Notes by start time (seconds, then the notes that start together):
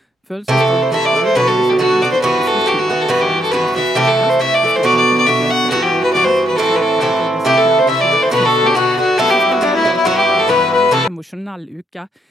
0.48 C3 E3 A3 E4 G4
0.60 A4
0.82 C5
0.92 C3 E3 A3 E4 E5
1.05 D5
1.15 E3 A3 E4
1.25 C5
1.35 B2 D3 B3 F#4 B4
1.47 A4
1.70 G4
1.78 B2 D3 B3 F#4
2.02 D3 B3 F#4 D5
2.11 C5
2.22 G2 E3 B3 F#4 B4
2.47 A4
2.66 G2 E3 B3 F#4 G4
2.78 F#4
2.90 E3 B3 F#4
3.02 A4
3.08 G2 E3 B3 F#4 B4
3.21 G4
3.43 A4
3.51 G2 E3 B3 F#4 B4
3.76 E3 B3 F#4 E5
3.95 C3 E3 A3 E4 G4
4.07 A4
4.29 C5
4.40 C3 E3 A3 E4 E5
4.54 D5
4.63 E3 A3 E4
4.76 C5
4.83 B2 D3 B3 F#4 D5
4.97 D5
5.18 D5
5.27 B2 D3 B3 F#4 E5
5.50 F#5
5.70 G2 E3 B3 F#4
5.82 G4
6.04 B4
6.13 G2 E3 B3 F#4 D5
6.24 C5
6.47 B4
6.56 A2 E3 C4 E4 A4
6.76 B4
6.82 A4
7.00 A2 E3 C4 E4 G4 A4
7.45 C3 E3 A3 E4 G4
7.57 A4
7.79 C5
7.87 C3 E3 A3 E4 E5
8.01 D5
8.11 E3 A3 E4
8.23 C5
8.31 B2 D3 B3 F#4 B4
8.45 A4
8.66 G4
8.75 B2 D3 B3 F#4
8.98 D3 B3 F#4
9.18 G2 F#3 B3 E4 A4
9.30 G4
9.52 F#4
9.61 G2 F#3 B3 D4 E4
9.74 E4
9.85 F#3 B3 E4
9.96 E4
10.04 G2 F#3 B3 E4 F#4
10.17 G4
10.39 A4
10.48 G2 F#3 B3 E4 B4
10.73 B4
10.91 C3 E3 A3 E4 A4
11.04 B4